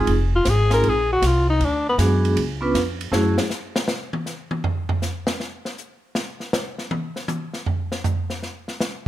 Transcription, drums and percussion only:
0.07 kick soft
0.07 ride medium
0.45 kick soft
0.45 snare medium
0.45 hi-hat pedal medium
0.45 ride medium
0.71 snare soft
0.71 ride soft
0.84 kick soft
0.84 ride medium
1.22 kick soft
1.22 snare medium
1.22 hi-hat pedal medium
1.22 ride medium
1.60 kick soft
1.60 ride medium
1.98 kick soft
1.98 snare medium
1.98 hi-hat pedal medium
1.98 ride medium
2.25 ride soft
2.37 kick soft
2.37 ride medium
2.75 kick soft
2.75 snare medium
2.75 hi-hat pedal medium
2.75 ride medium
3.01 ride soft
3.13 snare medium
3.38 snare medium
3.50 snare soft
3.50 hi-hat pedal medium
3.76 snare loud
3.88 snare medium
4.13 high tom medium
4.26 snare soft
4.26 hi-hat pedal medium
4.51 high tom medium
4.64 floor tom medium
4.89 floor tom loud
5.02 snare soft
5.02 hi-hat pedal medium
5.27 snare medium
5.40 snare soft
5.65 snare soft
5.78 hi-hat pedal medium
6.15 snare medium
6.40 snare soft
6.53 snare loud
6.53 hi-hat pedal medium
6.78 snare soft
6.91 high tom loud
7.16 snare soft
7.28 hi-hat pedal medium
7.28 high tom medium
7.54 snare soft
7.66 floor tom medium
7.92 snare soft
8.04 floor tom loud
8.04 hi-hat pedal medium
8.30 snare soft
8.43 snare soft
8.68 snare soft
8.81 snare medium
8.81 hi-hat pedal medium

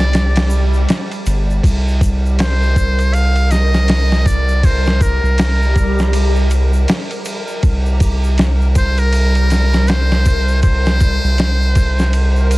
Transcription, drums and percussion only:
0.00 snare soft
0.13 snare loud
0.13 ride medium
0.13 shaker medium
0.36 snare loud
0.36 ride medium
0.36 shaker soft
0.50 shaker loud
0.74 shaker soft
0.89 snare loud
0.89 ride loud
0.89 shaker medium
1.11 ride soft
1.11 shaker soft
1.26 ride medium
1.26 shaker loud
1.50 shaker soft
1.63 kick loud
1.63 ride medium
1.63 shaker medium
1.88 shaker soft
2.01 kick loud
2.01 ride medium
2.01 shaker medium
2.26 shaker soft
2.39 snare loud
2.39 ride medium
2.39 shaker medium
2.62 shaker soft
2.76 kick medium
2.76 ride medium
2.76 shaker medium
2.99 ride soft
2.99 shaker soft
3.13 ride medium
3.13 shaker soft
3.36 ride soft
3.36 shaker soft
3.51 snare soft
3.51 ride medium
3.51 shaker loud
3.74 snare soft
3.74 shaker soft
3.88 snare loud
3.88 ride medium
3.88 shaker soft
4.12 snare soft
4.12 shaker soft
4.26 kick medium
4.26 ride medium
4.26 shaker loud
4.48 shaker soft
4.63 kick loud
4.63 ride medium
4.63 shaker medium
4.86 snare medium
4.86 shaker soft
5.01 kick loud
5.01 ride medium
5.01 shaker loud
5.25 shaker soft
5.38 snare loud
5.38 ride medium
5.38 shaker medium
5.63 shaker soft
5.76 kick medium
5.76 ride medium
5.76 shaker medium
5.99 snare soft
5.99 shaker soft
6.13 ride medium
6.13 shaker medium
6.36 shaker soft
6.51 ride medium
6.51 shaker medium
6.73 shaker soft
6.88 snare loud
6.88 ride medium
6.88 shaker soft
7.11 ride soft
7.11 shaker soft
7.25 ride medium
7.25 shaker medium
7.48 shaker soft
7.63 kick loud
7.63 ride medium
7.63 shaker medium
7.86 shaker soft
8.00 kick loud
8.00 ride medium
8.00 shaker medium
8.24 shaker soft
8.38 snare loud
8.38 ride medium
8.38 shaker soft
8.61 shaker soft
8.75 kick medium
8.75 ride medium
8.75 shaker medium
8.98 ride soft
8.98 shaker soft
9.13 ride medium
9.13 shaker medium
9.35 ride soft
9.35 shaker soft
9.50 snare soft
9.50 ride medium
9.50 shaker medium
9.73 snare soft
9.73 shaker soft
9.87 snare loud
9.87 ride medium
9.87 shaker soft
10.11 snare soft
10.11 shaker soft
10.26 kick medium
10.26 ride medium
10.26 shaker loud
10.48 shaker soft
10.62 kick loud
10.62 ride medium
10.62 shaker medium
10.86 snare medium
10.86 shaker soft
11.01 kick medium
11.01 ride medium
11.01 shaker medium
11.25 shaker soft
11.38 snare loud
11.38 ride medium
11.38 shaker soft
11.62 shaker soft
11.75 kick medium
11.75 ride medium
11.75 shaker medium
11.99 snare soft
11.99 shaker soft
12.13 ride medium
12.13 shaker soft
12.36 shaker soft
12.51 ride medium
12.51 shaker medium

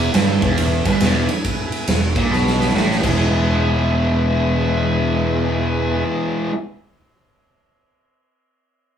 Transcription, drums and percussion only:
0.14 snare loud
0.14 ride loud
0.42 kick loud
0.42 ride medium
0.58 ride loud
0.85 kick loud
0.85 ride medium
1.01 snare loud
1.01 ride loud
1.29 ride medium
1.45 kick loud
1.45 ride loud
1.72 ride medium
1.87 snare loud
1.87 ride loud
2.16 kick loud
2.16 ride medium
2.33 snare medium
2.47 snare medium
2.60 snare medium
2.69 snare medium
2.77 snare medium
2.91 snare medium
3.03 kick loud
3.03 crash loud

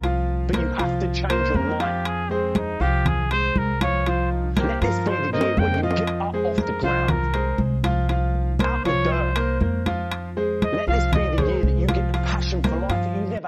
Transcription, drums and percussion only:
0.04 high conga soft
0.04 high timbale medium
0.28 high conga soft
0.53 high conga medium
0.53 high timbale medium
0.79 high conga soft
0.79 high timbale medium
1.04 high conga soft
1.29 high conga soft
1.29 high timbale loud
1.54 high conga medium
1.80 high timbale medium
2.05 high conga soft
2.05 high timbale medium
2.30 high conga soft
2.55 high conga loud
2.55 high timbale medium
2.80 high conga soft
3.05 high conga soft
3.05 low conga medium
3.05 high timbale medium
3.31 high conga soft
3.31 high timbale medium
3.56 high conga medium
3.81 high conga medium
3.81 high timbale loud
4.06 high conga soft
4.06 high timbale medium
4.31 high conga soft
4.57 high conga medium
4.57 high timbale medium
4.82 high conga soft
4.82 high timbale medium
5.07 high conga soft
5.07 high timbale medium
5.32 high conga soft
5.41 low timbale medium
5.57 high conga medium
5.57 low timbale medium
5.74 low timbale medium
5.91 low timbale medium
6.07 high conga soft
6.07 high timbale medium
6.33 high conga soft
6.58 high conga medium
6.58 high timbale medium
6.83 high conga soft
7.08 high conga soft
7.08 low conga medium
7.08 high timbale medium
7.33 high conga soft
7.33 high timbale medium
7.58 high conga medium
7.83 high conga medium
7.83 high timbale medium
8.09 high conga soft
8.09 high timbale medium
8.34 high conga soft
8.59 high conga loud
8.59 high timbale medium
8.85 high conga soft
8.85 high timbale medium
9.10 high conga soft
9.36 high conga soft
9.36 high timbale loud
9.61 high conga medium
9.86 high conga medium
9.86 high timbale medium
10.11 high conga soft
10.11 high timbale medium
10.37 high conga soft
10.62 high conga medium
10.62 high timbale medium
10.87 high conga soft
11.12 high conga soft
11.12 low conga medium
11.12 high timbale medium
11.38 high conga soft
11.38 low conga medium
11.38 high timbale medium
11.63 high conga medium
11.88 high conga medium
11.88 high timbale medium
12.14 high conga soft
12.14 high timbale medium
12.40 high conga soft
12.64 high conga medium
12.64 high timbale medium
12.90 high conga soft
12.90 high timbale medium
13.15 high conga soft

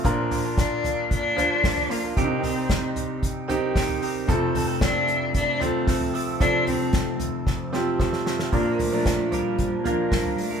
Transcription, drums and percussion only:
0.05 kick loud
0.05 hi-hat pedal medium
0.05 open hi-hat loud
0.31 floor tom medium
0.31 hi-hat pedal medium
0.31 open hi-hat medium
0.57 kick loud
0.57 snare loud
0.57 hi-hat pedal medium
0.57 open hi-hat medium
0.84 floor tom medium
0.84 hi-hat pedal medium
0.84 open hi-hat medium
1.11 kick loud
1.11 hi-hat pedal medium
1.11 open hi-hat medium
1.38 floor tom medium
1.38 hi-hat pedal medium
1.38 open hi-hat medium
1.64 kick loud
1.64 snare loud
1.64 hi-hat pedal medium
1.64 open hi-hat medium
1.78 floor tom medium
1.91 hi-hat pedal medium
1.91 open hi-hat medium
2.17 kick loud
2.17 hi-hat pedal medium
2.17 open hi-hat loud
2.43 floor tom medium
2.43 hi-hat pedal medium
2.43 open hi-hat medium
2.69 kick loud
2.69 snare loud
2.69 hi-hat pedal medium
2.69 open hi-hat loud
2.96 floor tom medium
2.96 hi-hat pedal medium
2.96 open hi-hat medium
3.23 kick medium
3.23 hi-hat pedal medium
3.23 open hi-hat medium
3.49 floor tom medium
3.49 hi-hat pedal medium
3.49 open hi-hat medium
3.76 kick loud
3.76 snare loud
3.76 hi-hat pedal medium
3.76 open hi-hat medium
3.89 floor tom medium
4.02 hi-hat pedal medium
4.02 open hi-hat medium
4.29 kick loud
4.29 hi-hat pedal medium
4.29 open hi-hat loud
4.55 floor tom medium
4.55 hi-hat pedal medium
4.55 open hi-hat medium
4.81 kick loud
4.81 snare loud
4.81 hi-hat pedal medium
4.81 open hi-hat loud
5.08 hi-hat pedal medium
5.08 open hi-hat medium
5.34 kick loud
5.34 hi-hat pedal medium
5.34 open hi-hat loud
5.61 floor tom medium
5.61 hi-hat pedal medium
5.61 open hi-hat medium
5.87 kick loud
5.87 snare loud
5.87 hi-hat pedal medium
5.87 open hi-hat medium
6.01 floor tom medium
6.14 hi-hat pedal medium
6.14 open hi-hat medium
6.41 kick loud
6.41 hi-hat pedal medium
6.41 open hi-hat loud
6.67 floor tom medium
6.67 hi-hat pedal medium
6.67 open hi-hat medium
6.93 kick loud
6.93 snare loud
6.93 hi-hat pedal medium
6.93 open hi-hat loud
7.20 floor tom medium
7.20 hi-hat pedal medium
7.20 open hi-hat medium
7.47 kick loud
7.47 snare medium
7.73 snare medium
8.00 kick loud
8.00 snare medium
8.13 snare medium
8.26 snare loud
8.39 snare loud
8.53 kick loud
8.53 open hi-hat loud
8.79 floor tom medium
8.79 hi-hat pedal medium
8.79 open hi-hat medium
9.05 kick loud
9.05 snare loud
9.05 hi-hat pedal medium
9.05 open hi-hat medium
9.32 floor tom medium
9.32 hi-hat pedal medium
9.32 open hi-hat medium
9.58 kick medium
9.58 hi-hat pedal medium
9.58 open hi-hat medium
9.85 floor tom medium
9.85 hi-hat pedal medium
9.85 open hi-hat medium
10.12 kick loud
10.12 snare medium
10.12 hi-hat pedal medium
10.12 open hi-hat medium
10.25 floor tom medium
10.38 hi-hat pedal medium
10.38 open hi-hat medium

